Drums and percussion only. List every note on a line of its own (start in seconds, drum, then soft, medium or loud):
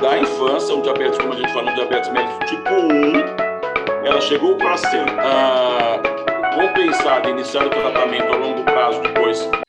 0.23 cross-stick medium
0.23 closed hi-hat medium
0.23 shaker medium
0.36 closed hi-hat medium
0.47 kick medium
0.47 closed hi-hat medium
0.47 shaker medium
0.71 closed hi-hat medium
0.71 shaker medium
0.84 closed hi-hat medium
0.95 kick loud
0.95 closed hi-hat medium
0.95 shaker medium
1.20 cross-stick medium
1.20 closed hi-hat medium
1.20 shaker medium
1.32 closed hi-hat medium
1.44 kick medium
1.44 closed hi-hat medium
1.44 shaker medium
1.68 closed hi-hat medium
1.68 shaker medium
1.81 closed hi-hat medium
1.92 kick loud
1.92 closed hi-hat medium
1.92 shaker medium
2.16 cross-stick medium
2.16 closed hi-hat medium
2.16 shaker medium
2.30 closed hi-hat medium
2.41 kick medium
2.41 closed hi-hat medium
2.41 shaker medium
2.65 closed hi-hat medium
2.65 shaker medium
2.78 closed hi-hat medium
2.90 kick loud
2.90 closed hi-hat medium
2.90 shaker medium
3.03 cross-stick medium
3.14 cross-stick medium
3.14 closed hi-hat medium
3.14 shaker medium
3.27 closed hi-hat medium
3.38 kick medium
3.38 closed hi-hat medium
3.38 shaker medium
3.63 closed hi-hat medium
3.63 shaker medium
3.76 cross-stick medium
3.76 closed hi-hat medium
3.86 kick loud
3.86 closed hi-hat medium
3.86 shaker medium
4.10 cross-stick medium
4.10 closed hi-hat medium
4.10 shaker medium
4.24 closed hi-hat medium
4.35 kick medium
4.35 closed hi-hat medium
4.35 shaker medium
4.59 closed hi-hat medium
4.59 shaker medium
4.73 closed hi-hat medium
4.83 kick loud
4.83 closed hi-hat medium
4.83 shaker medium
5.07 cross-stick medium
5.07 closed hi-hat medium
5.07 shaker medium
5.21 closed hi-hat medium
5.31 kick medium
5.31 closed hi-hat medium
5.31 shaker medium
5.56 closed hi-hat medium
5.56 shaker loud
5.70 closed hi-hat medium
5.80 kick loud
5.80 closed hi-hat medium
5.80 shaker medium
6.03 cross-stick medium
6.03 closed hi-hat medium
6.03 shaker loud
6.17 closed hi-hat medium
6.27 kick medium
6.27 closed hi-hat medium
6.27 shaker medium
6.52 closed hi-hat medium
6.65 closed hi-hat medium
6.65 shaker soft
6.76 kick loud
6.76 closed hi-hat medium
6.76 shaker medium
6.88 cross-stick medium
7.00 cross-stick medium
7.00 closed hi-hat medium
7.00 shaker medium
7.13 closed hi-hat medium
7.24 kick medium
7.24 closed hi-hat medium
7.24 shaker medium
7.48 closed hi-hat medium
7.48 shaker medium
7.60 cross-stick medium
7.60 closed hi-hat medium
7.60 shaker soft
7.72 kick loud
7.72 crash loud
7.72 shaker medium
7.95 cross-stick medium
7.95 closed hi-hat medium
7.95 shaker medium
8.09 closed hi-hat medium
8.20 kick medium
8.20 closed hi-hat medium
8.20 shaker loud
8.33 cross-stick medium
8.44 closed hi-hat medium
8.44 shaker medium
8.57 closed hi-hat medium
8.68 kick loud
8.68 cross-stick medium
8.68 closed hi-hat medium
8.68 shaker medium
8.92 closed hi-hat medium
8.92 shaker medium
9.05 cross-stick medium
9.05 closed hi-hat medium
9.16 kick medium
9.16 closed hi-hat medium
9.16 shaker medium
9.40 closed hi-hat medium
9.40 shaker medium
9.53 cross-stick medium
9.53 closed hi-hat medium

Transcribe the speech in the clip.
da infância, um diabetes, como a gente fala, um diabetes mellitus tipo 1. Ela chegou para ser uh, compensar e iniciar o tratamento a longo prazo depois